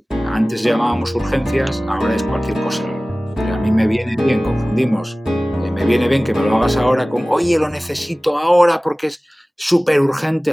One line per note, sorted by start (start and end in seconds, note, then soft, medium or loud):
0.10 0.36 A#1 medium
0.10 1.17 A#2 medium
0.10 0.46 D#3 medium
0.10 0.46 G#3 medium
0.10 0.46 C#4 medium
0.65 1.01 D#3 medium
0.65 1.02 G#3 medium
0.65 1.02 C#4 medium
0.92 1.18 F2 medium
1.19 1.45 G1 loud
1.19 2.25 G2 medium
1.19 1.35 F3 medium
1.19 1.35 B3 medium
1.19 1.36 D4 medium
1.45 2.24 D2 medium
1.45 1.96 F3 medium
1.45 1.96 B3 medium
1.45 1.97 D4 medium
2.00 2.51 G3 medium
2.00 2.51 A#3 medium
2.00 2.51 D#4 medium
2.28 2.53 C2 medium
2.28 3.34 C3 medium
2.55 3.32 G3 medium
2.55 3.32 A#3 medium
2.55 3.32 D#4 medium
3.09 3.35 G2 medium
3.36 3.62 B1 loud
3.36 4.42 B2 medium
3.36 3.90 F3 soft
3.36 3.91 A3 medium
3.36 3.91 D#4 medium
3.64 4.41 F#2 medium
4.18 4.95 D#3 medium
4.18 4.95 G#3 medium
4.18 4.96 C#4 medium
4.45 4.70 A#1 loud
4.45 5.51 A#2 medium
5.26 5.52 F2 medium
5.26 5.76 D#3 medium
5.26 5.76 G#3 medium
5.26 5.76 C#4 medium
5.53 5.79 F2 loud
5.53 6.59 F2 medium
5.80 6.58 F2 medium
5.80 6.30 D#3 medium
5.80 6.30 G#3 medium
5.80 6.31 C#4 medium
6.34 6.57 D#3 medium
6.34 6.58 G#3 medium
6.34 6.58 C#4 medium
6.62 6.87 A#1 medium
6.62 7.68 A#2 medium
6.62 7.12 D#3 medium
6.62 7.12 G#3 medium
6.62 7.12 C#4 medium
7.16 7.70 D#3 medium
7.16 7.70 G#3 medium
7.16 7.70 C#4 medium
7.43 7.69 F2 medium
7.70 7.96 F2 loud
7.70 8.77 F2 medium
7.98 8.75 F2 loud
7.98 8.75 D#3 medium
7.98 8.75 G#3 medium
7.98 8.75 C#4 medium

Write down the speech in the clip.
antes llamábamos urgencias, ahora es cualquier cosa. A mí me viene bien, confundimos, eh, me viene bien que me lo hagas ahora con, oye, lo necesito ahora porque es súper urgente.